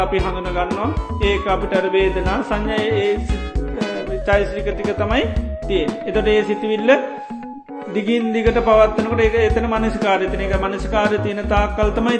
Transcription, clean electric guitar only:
0.19 0.28 F#4 medium
0.44 muted clean electric guitar stroke soft
0.57 0.67 E4 medium
0.70 0.80 C#4 medium
0.96 muted clean electric guitar stroke soft
1.09 1.19 A3 medium
1.22 1.32 A#3 medium
1.48 muted clean electric guitar stroke soft
1.61 1.71 C#4 medium
1.74 muted clean electric guitar stroke soft
1.87 1.96 D#4 medium
2.00 2.09 F#4 medium
2.26 2.35 G#3 medium
2.52 muted clean electric guitar stroke medium
2.65 2.74 C#4 medium
2.78 2.87 B3 medium
3.03 muted clean electric guitar stroke soft
3.16 3.26 A#3 medium
3.29 3.39 B3 medium
3.55 muted clean electric guitar stroke soft
3.68 3.78 C#4 medium
3.81 muted clean electric guitar stroke soft
3.94 4.03 D#4 medium
4.07 4.16 F#4 medium
4.32 4.42 F#4 medium
4.58 muted clean electric guitar stroke soft
4.72 4.81 E4 medium
4.84 4.94 C#4 medium
5.10 muted clean electric guitar stroke soft
5.24 5.33 A3 medium
5.37 5.46 A#3 medium
5.62 muted clean electric guitar stroke soft
5.75 5.85 C#4 medium
5.88 muted clean electric guitar stroke soft
6.01 6.11 D#4 medium
6.14 6.24 F#4 medium
6.40 6.49 G#3 medium
6.66 muted clean electric guitar stroke soft
6.79 6.88 C#4 medium
6.92 7.01 B3 medium
7.17 muted clean electric guitar stroke soft
7.30 7.40 A#3 medium
7.43 7.52 B3 medium
7.69 muted clean electric guitar stroke soft
7.82 7.91 C#4 medium
7.95 muted clean electric guitar stroke soft
8.08 8.17 D#4 medium
8.21 8.30 F#4 medium
8.46 8.56 F#4 medium
8.72 muted clean electric guitar stroke soft
8.85 8.95 E4 medium
8.98 9.07 C#4 medium
9.24 muted clean electric guitar stroke soft
9.37 9.46 A3 medium
9.50 9.59 A#3 medium
9.76 muted clean electric guitar stroke soft
9.88 9.98 C#4 medium
10.02 muted clean electric guitar stroke soft
10.15 10.24 D#4 medium
10.28 10.37 F#4 medium
10.53 10.63 G#3 medium
10.79 muted clean electric guitar stroke soft
10.92 11.02 C#4 medium
11.05 11.14 B3 medium
11.31 muted clean electric guitar stroke soft
11.44 11.53 A#3 medium
11.57 11.66 B3 medium
11.83 muted clean electric guitar stroke soft
11.96 12.05 C#4 medium
12.09 muted clean electric guitar stroke soft

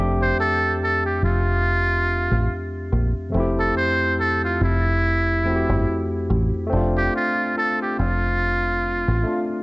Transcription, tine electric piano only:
0.00 3.26 F2 medium
0.00 3.28 A3 medium
0.00 3.29 C4 medium
0.00 0.17 D4 medium
0.00 3.31 G4 medium
0.00 3.30 E5 medium
3.29 5.39 F2 medium
3.29 5.40 A3 medium
3.34 5.41 C4 medium
3.34 5.43 E4 medium
3.40 5.44 G4 medium
5.44 6.71 F2 medium
5.44 6.65 A3 medium
5.44 6.68 C4 medium
5.44 6.73 E4 soft
5.49 5.54 F#4 soft
5.56 6.77 G4 medium
6.67 9.19 A3 medium
6.67 9.20 C4 medium
6.73 9.22 D4 medium
6.73 9.24 F4 medium
9.23 9.62 A3 medium
9.23 9.62 C4 soft
9.23 9.62 D4 soft
9.29 9.62 F4 medium

